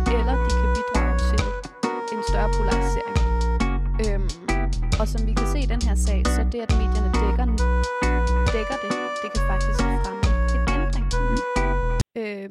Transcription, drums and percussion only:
0.06 closed hi-hat medium
0.50 closed hi-hat medium
0.75 closed hi-hat medium
0.95 closed hi-hat medium
1.19 closed hi-hat soft
1.38 kick loud
1.38 cross-stick loud
1.38 closed hi-hat medium
1.64 closed hi-hat soft
1.83 closed hi-hat medium
2.08 closed hi-hat soft
2.27 closed hi-hat medium
2.53 closed hi-hat medium
2.72 closed hi-hat medium
3.16 kick loud
3.16 cross-stick loud
3.16 closed hi-hat medium
3.41 closed hi-hat soft
3.60 closed hi-hat medium
4.04 closed hi-hat medium
4.29 closed hi-hat medium
4.49 closed hi-hat medium
4.73 closed hi-hat soft
4.92 kick loud
4.92 cross-stick loud
4.92 closed hi-hat medium
5.18 closed hi-hat soft
5.37 closed hi-hat medium
5.62 closed hi-hat soft
5.81 closed hi-hat medium
6.07 closed hi-hat soft
6.25 closed hi-hat medium
6.69 kick loud
6.69 cross-stick medium
6.69 closed hi-hat medium
6.95 closed hi-hat soft
7.14 closed hi-hat medium
7.58 closed hi-hat medium
7.84 closed hi-hat medium
8.03 closed hi-hat medium
8.27 closed hi-hat soft
8.47 kick loud
8.47 cross-stick loud
8.47 closed hi-hat medium
8.72 closed hi-hat soft
8.91 closed hi-hat medium
9.16 closed hi-hat soft
9.35 closed hi-hat medium
9.61 closed hi-hat medium
9.79 closed hi-hat medium
10.04 closed hi-hat soft
10.23 kick loud
10.23 cross-stick loud
10.23 closed hi-hat medium
10.48 closed hi-hat soft
10.68 closed hi-hat medium
10.93 closed hi-hat soft
11.11 closed hi-hat medium
11.37 closed hi-hat medium
11.56 closed hi-hat medium

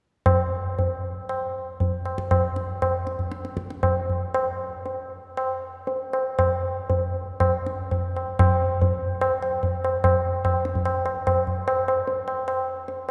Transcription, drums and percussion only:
0.26 tabla na medium
0.26 tabla ge medium
0.79 tabla tin medium
0.79 tabla ge medium
1.29 tabla na medium
1.80 tabla tin medium
1.80 tabla ge medium
2.05 tabla na soft
2.18 tabla ke soft
2.31 tabla na medium
2.31 tabla ge medium
2.56 tabla te medium
2.82 tabla na medium
2.82 tabla ge medium
3.07 tabla te soft
3.19 tabla ge soft
3.32 tabla te medium
3.45 tabla te soft
3.57 tabla ke soft
3.70 tabla te medium
3.83 tabla na medium
3.83 tabla ge medium
4.10 tabla ge soft
4.34 tabla na medium
4.86 tabla tin medium
5.37 tabla na medium
5.87 tabla tin medium
6.13 tabla na soft
6.39 tabla na medium
6.39 tabla ge medium
6.90 tabla tin medium
6.90 tabla ge medium
7.40 tabla na medium
7.40 tabla ge medium
7.66 tabla te medium
7.91 tabla tin medium
7.91 tabla ge medium
8.16 tabla na soft
8.39 tabla na medium
8.39 tabla ge medium
8.82 tabla tin medium
8.82 tabla ge medium
9.21 tabla na medium
9.42 tabla na medium
9.63 tabla tin medium
9.63 tabla ge medium
9.84 tabla na medium
10.04 tabla na medium
10.04 tabla ge medium
10.45 tabla na medium
10.45 tabla ge medium
10.65 tabla te medium
10.75 tabla ge soft
10.85 tabla na medium
11.06 tabla na medium
11.27 tabla na medium
11.27 tabla ge medium
11.47 tabla ge soft
11.68 tabla na medium
11.88 tabla na medium
12.08 tabla tin medium
12.28 tabla na medium
12.48 tabla na medium
12.88 tabla tin medium

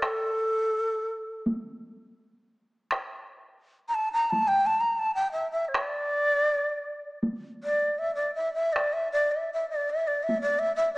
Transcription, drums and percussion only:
0.02 taiko rim soft
1.46 taiko high medium
2.91 taiko rim medium
4.33 taiko high medium
5.74 taiko rim medium
7.23 taiko high medium
8.76 taiko rim medium
10.29 taiko high medium

